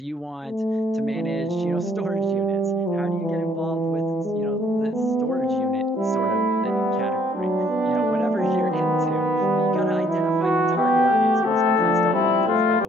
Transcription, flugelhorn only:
5.96 6.61 E4 medium
6.65 6.98 B3 medium
6.99 7.33 C4 medium
7.33 8.35 D4 medium
8.37 8.70 C4 medium
8.71 9.04 B3 medium
9.05 9.72 B3 medium
9.74 10.07 D#4 medium
10.08 10.41 E4 medium
10.42 10.76 F#4 medium
10.77 11.46 G4 medium
11.45 11.78 C4 medium
11.78 12.15 D4 medium
12.13 12.58 C4 medium
12.81 12.85 B3 medium

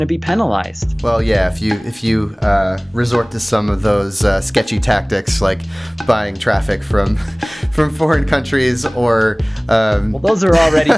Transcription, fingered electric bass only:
0.00 0.80 E2 loud
0.83 0.97 D#2 loud
1.00 1.32 C#2 loud
1.36 1.67 E2 medium
2.07 2.25 D#2 loud
2.43 3.66 F#1 loud
3.68 3.83 G#1 loud
3.86 4.04 B1 loud
4.06 muted fingered electric bass stroke soft
4.21 4.53 C2 medium
4.93 5.11 C2 loud
5.28 6.52 E2 loud
6.54 6.68 D#2 medium
6.71 7.03 C#2 loud
7.07 7.38 E2 medium
7.79 7.96 D#2 loud
8.14 9.37 F#1 loud
9.40 9.54 G#1 medium
9.57 9.75 B1 loud
9.77 muted fingered electric bass stroke soft
9.93 10.24 C2 medium
10.64 10.82 C2 loud

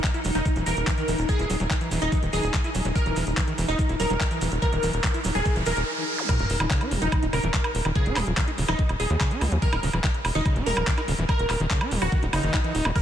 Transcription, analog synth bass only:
0.25 0.31 E1 loud
0.35 0.42 E1 medium
0.56 0.62 D#1 medium
0.66 0.73 D#1 loud
0.77 0.83 D#1 medium
1.08 1.15 D#1 medium
1.18 1.25 D#1 medium
1.39 1.46 D#1 medium
1.50 1.56 D#1 medium
1.60 1.67 D#1 medium
1.91 1.98 D#1 medium
2.02 2.08 D#1 medium
2.23 2.29 D#1 medium
2.33 2.40 D#1 loud
2.43 2.50 D#1 medium
2.75 2.81 D#1 loud
2.85 2.92 D#1 medium
3.06 3.12 D#1 medium
3.16 3.23 D#1 loud
3.27 3.33 D#1 medium
3.58 3.65 E1 loud
3.68 3.75 E1 medium
3.89 3.96 D#1 medium
4.00 4.06 D#1 loud
4.10 4.17 D#1 medium
4.41 4.48 D#1 loud
4.52 4.58 D#1 medium
4.73 4.79 D#1 medium
4.83 4.90 D#1 loud
4.93 5.00 D#1 medium
5.25 5.31 D#1 medium
5.35 5.42 D#1 medium
5.56 5.62 D#1 medium
5.66 5.73 D#1 loud
5.77 5.83 D#1 medium
6.39 6.46 D#1 medium
6.50 6.56 D#1 loud
6.60 6.67 D#1 medium
6.91 6.98 E1 loud
7.02 7.08 E1 medium
7.23 7.29 D#1 medium
7.33 7.40 D#1 loud
7.43 7.50 D#1 medium
7.75 7.81 D#1 loud
7.85 7.92 D#1 medium
8.06 8.12 D#1 medium
8.16 8.23 D#1 medium
8.27 8.33 D#1 medium
8.58 8.65 D#1 medium
8.68 8.75 D#1 medium
8.89 8.96 D#1 medium
9.00 9.06 D#1 medium
9.10 9.17 D#2 medium
9.41 9.48 C#2 medium
9.52 9.58 D#2 medium
9.73 9.79 D#1 medium
9.83 9.90 D#1 medium
9.93 10.00 D#1 medium
10.25 10.31 E1 loud
10.35 10.42 E1 medium
10.56 10.62 D#1 medium
10.66 10.73 D#1 loud
10.77 10.83 D#1 medium
11.08 11.15 D#1 medium
11.18 11.25 D#1 medium
11.39 11.46 D#1 medium
11.50 11.56 D#1 loud
11.60 11.67 D#1 medium
11.91 11.98 D#1 medium
12.02 12.08 D#1 medium
12.23 12.29 D#1 medium
12.33 12.40 F#1 loud
12.43 12.50 F#1 medium
12.75 12.81 D#1 medium
12.85 12.92 D#1 medium

